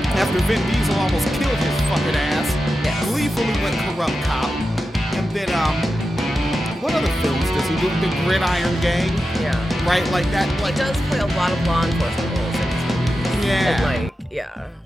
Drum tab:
CC |x---x---x---x---|x---x---x-------|x---x---x---x---|x---x---x---x---|
HH |----------------|----------------|----------------|----------------|
SD |--o---o---o---o-|--o---o---o-o-o-|--o---o---o---o-|--o---o---o---o-|
T1 |----------------|----------------|----------------|----------------|
T2 |----------------|----------------|----------------|----------------|
FT |----------------|----------------|----------------|----------------|
BD |o---o---o---o---|o---o---o---o---|o-------o-------|o-------o-------|

CC |x---x---x---x---|x---x-----------|x---------------|----------------|
HH |----------------|----------------|----o---o---o---|o---o---o---o---|
SD |--o---o---o---o-|--o---o-o-------|--o---o---o---o-|--o---o---o---o-|
T1 |----------------|----------o-----|----------------|----------------|
T2 |----------------|------------o---|----------------|----------------|
FT |----------------|--------------o-|----------------|----------------|
BD |o-------o-------|o---o-----------|o---o--oo---o--o|o---o--oo---o--o|

CC |x---------------|----------------|
HH |----o---o---o---|o---o---o-------|
SD |--o---o---o---o-|--o---o---o-o---|
T1 |----------------|----------------|
T2 |----------------|----------------|
FT |----------------|--------------o-|
BD |o---o--oo---o--o|o---o--oo---o---|